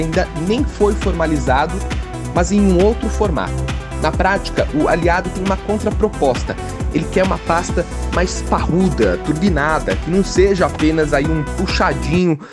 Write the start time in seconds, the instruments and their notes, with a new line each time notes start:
Already playing: analog synth pad E3 E4 G4 B4
0.02 synth pluck E4, closed hi-hat, shaker
0.13 kick, clap, closed hi-hat, shaker
0.25 synth pluck G4, shaker
0.36 analog synth bass E1, synth pluck E4, open hi-hat
0.47 synth pluck B3, closed hi-hat, shaker
0.58 synth pluck E3, analog synth pad B3 F#4, kick, closed hi-hat, shaker
0.69 synth pluck F#3, shaker
0.80 analog synth bass B1, synth pluck B3, open hi-hat
0.91 synth pluck E4, closed hi-hat, shaker
1.02 analog synth bass B1, kick, clap, closed hi-hat, shaker
1.13 synth pluck F#4, shaker
1.25 analog synth bass B1, synth pluck E4, open hi-hat
1.36 synth pluck B3, closed hi-hat, shaker
1.47 synth pluck E3, kick, closed hi-hat, shaker
1.58 synth pluck F#3, shaker
1.69 analog synth bass B1, synth pluck B3, open hi-hat
1.80 synth pluck E4, closed hi-hat, shaker
1.91 kick, clap, closed hi-hat, shaker
2.02 synth pluck F#4, shaker
2.13 analog synth bass B1, synth pluck E4, open hi-hat
2.25 synth pluck B3, closed hi-hat, shaker
2.35 analog synth pad C3 C4 E4 G4, synth pluck E3, kick, closed hi-hat, shaker
2.47 synth pluck G3, shaker
2.58 analog synth bass C2, synth pluck C4, open hi-hat
2.69 synth pluck E4, closed hi-hat, shaker
2.80 analog synth bass C2, kick, clap, closed hi-hat, shaker
2.91 synth pluck G4, shaker
3.02 analog synth bass C2, synth pluck E4, open hi-hat
3.13 synth pluck C4, closed hi-hat, shaker
3.24 synth pluck E3, kick, closed hi-hat, shaker
3.36 synth pluck G3, shaker
3.47 analog synth bass C2, synth pluck C4, open hi-hat
3.58 synth pluck E4, closed hi-hat, shaker
3.69 kick, clap, closed hi-hat, shaker
3.80 synth pluck G4, shaker
3.91 analog synth bass C2, synth pluck E4, open hi-hat
4.02 synth pluck C4, closed hi-hat, shaker
4.13 analog synth pad E3 B4, synth pluck E3, kick, closed hi-hat, shaker
4.24 synth pluck G3, shaker
4.36 analog synth bass E1, synth pluck B3, open hi-hat
4.47 synth pluck E4, closed hi-hat, shaker
4.58 analog synth bass E1, kick, clap, closed hi-hat, shaker
4.69 synth pluck G4, shaker
4.80 analog synth bass E1, synth pluck E4, open hi-hat
4.91 synth pluck B3, closed hi-hat, shaker
5.02 synth pluck E3, kick, closed hi-hat, shaker
5.13 synth pluck G3, shaker
5.24 analog synth bass E1, synth pluck B3, open hi-hat
5.36 synth pluck E4, closed hi-hat, shaker
5.47 kick, clap, closed hi-hat, shaker
5.58 synth pluck G4, shaker
5.69 analog synth bass E1, synth pluck E4, open hi-hat
5.80 synth pluck B3, closed hi-hat, shaker
5.91 synth pluck F#3, analog synth pad A3 C4 F#4, kick, closed hi-hat, shaker
6.02 synth pluck A3, shaker
6.13 analog synth bass F#1, synth pluck C4, open hi-hat
6.24 synth pluck F#4, closed hi-hat, shaker
6.36 analog synth bass F#1, kick, clap, closed hi-hat, shaker
6.47 synth pluck A4, shaker
6.58 analog synth bass F#1, synth pluck F#4, open hi-hat
6.69 synth pluck C4, closed hi-hat, shaker
6.80 synth pluck F#3, kick, closed hi-hat, reverse cymbal, shaker
6.91 synth pluck A3, shaker
7.02 analog synth bass F#1, synth pluck A3, open hi-hat
7.13 synth pluck C4, clap, closed hi-hat, shaker
7.24 synth pluck F#3, kick, clap, closed hi-hat, shaker
7.36 synth pluck A4, shaker
7.47 analog synth bass F#1, synth pluck C4, open hi-hat
7.58 synth pluck C4, closed hi-hat, shaker
7.69 synth pluck E3, analog synth pad F#3 B3 E4, grand piano A3 A4, kick, closed hi-hat, crash, shaker
7.80 synth pluck F#3, shaker
7.91 analog synth bass B1, synth pluck B3, open hi-hat
8.02 synth pluck E4, closed hi-hat, shaker
8.13 analog synth bass B1, grand piano A3 A4, kick, clap, closed hi-hat, shaker
8.25 synth pluck F#4, shaker
8.36 analog synth bass B1, synth pluck E4, open hi-hat
8.47 synth pluck B3, closed hi-hat, shaker
8.58 synth pluck E3, grand piano A3 A4, kick, closed hi-hat, shaker
8.69 synth pluck F#3, shaker
8.80 analog synth bass B1, synth pluck B3, open hi-hat
8.91 synth pluck E4, closed hi-hat, shaker
9.02 grand piano F#3 F#4, kick, clap, closed hi-hat, shaker
9.13 synth pluck F#4, shaker
9.24 analog synth bass B1, synth pluck E4, open hi-hat
9.36 synth pluck B3, closed hi-hat, shaker
9.47 synth pluck E3, analog synth pad E3 B4, kick, closed hi-hat, shaker
9.58 synth pluck G3, shaker
9.69 analog synth bass E1, synth pluck B3, open hi-hat
9.80 synth pluck E4, closed hi-hat, shaker
9.91 analog synth bass E1, kick, clap, closed hi-hat, shaker
10.02 synth pluck G4, shaker
10.13 analog synth bass E1, synth pluck E4, open hi-hat
10.25 synth pluck B3, closed hi-hat, shaker
10.36 synth pluck E3, kick, closed hi-hat, shaker
10.47 synth pluck G3, shaker
10.58 analog synth bass E1, synth pluck B3, open hi-hat
10.69 synth pluck E4, closed hi-hat, shaker
10.80 kick, clap, closed hi-hat, shaker
10.91 synth pluck G4, shaker
11.02 analog synth bass E1, synth pluck E4, open hi-hat
11.13 synth pluck B3, closed hi-hat, shaker
11.24 synth pluck E3, analog synth pad F#3 B3 E4, grand piano B3 B4, kick, closed hi-hat, shaker
11.36 synth pluck F#3, shaker
11.47 analog synth bass B1, synth pluck B3, open hi-hat
11.58 synth pluck E4, closed hi-hat, shaker
11.69 analog synth bass B1, grand piano B3 B4, kick, clap, closed hi-hat, shaker
11.80 synth pluck F#4, shaker
11.91 analog synth bass B1, synth pluck E4, open hi-hat
12.02 synth pluck B3, closed hi-hat, shaker
12.13 synth pluck E3, grand piano E4 E5, kick, closed hi-hat, shaker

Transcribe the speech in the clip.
ainda nem foi formalizado, mas em um outro formato. Na prática, o aliado tem uma contraproposta. Ele quer uma pasta mais parruda, turbinada, que não seja apenas aí um puxadinho